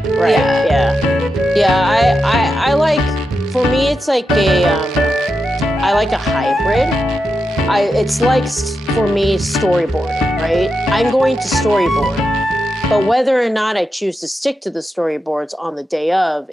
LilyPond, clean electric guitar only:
\new Staff \with { instrumentName = "Clean electric guitar" } { \time 4/4 \key a \major \tempo 4 = 183 r4 <cis' e' a'>8 r4. <cis' e' a'>8 r8 | r4 <cis' e' a'>8 r4. <cis' e' a'>8 r8 | r4 <d' fis' a'>8 r4. <d' fis' a'>8 r8 | r4 <d' fis' a'>8 <d' fis' a'>8 <d' fis' a'>8 r8 <d' fis' a'>8 r8 |
r4 <cis' e' a'>8 r4. <cis' e' a'>8 r8 | r4 <cis' e' a'>8 r4. <cis' e' a'>8 r8 | r4 <d' fis' a'>8 r4. <d' fis' a'>8 r8 | r4 <d' fis' a'>8 r4. <d' fis' a'>8 r8 |
r4 <cis' e' a'>8 r4. <cis' e' b'>8 r8 | r4 <cis' e' a'>8 r4. <cis' e' a'>8 r8 | }